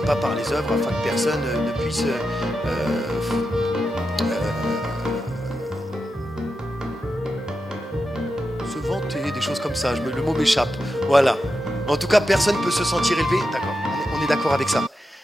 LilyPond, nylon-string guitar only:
\new Staff \with { instrumentName = "Nylon-string guitar" } { \time 2/4 \key ees \major \tempo 4 = 137 r8 <g bes d' g' bes'>8 r8 <g bes d' g' bes'>8 | r8 <g bes d' g' bes'>8 r8 <g bes d' g' bes'>8 | r8 <g bes ees' g' bes'>8 r8 <g bes ees' g' bes'>8 | r8 <g bes ees' g' bes'>8 r8 <g bes ees' g' bes'>8 |
r8 <g bes d' g' bes'>8 r8 <g bes d' g' bes'>8 | r8 <g bes ees' g' bes'>8 r8 <g bes ees' g' bes'>8 | \key c \minor r8 <g c' ees' g'>8 r8 <g c' ees' g'>8 | r8 <g bes ees' g'>8 r8 <g bes ees' g'>8 |
r8 <g c' ees' g'>8 r8 <g c' ees' g'>8 | r8 <g bes ees' g'>8 r8 <g bes ees' g'>8 | r8 <g c' ees' g'>8 r8 <g c' ees' g'>8 | r8 <g bes ees' g'>8 r8 <g bes ees' g'>8 |
r8 <g c' ees' g'>8 r8 <g c' ees' g'>8 | r8 <g c' ees' g'>8 r8 <g c' ees' g'>8 | r8 <d g bes d' g'>8 r8 <d g bes d' g'>8 | r8 <ees g c' ees' g'>8 r8 <ees g c' ees' g'>8 |
r8 <d g bes d' g'>8 r8 <d g bes d' g'>8 | }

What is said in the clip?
pas par les œuvres, afin que personne ne puisse euh, euh, se vanter, des choses comme ça. Le mot m'échappe. Voilà. En tout cas, personne ne peut se sentir élevé. D'accord, on est d'accord avec ça.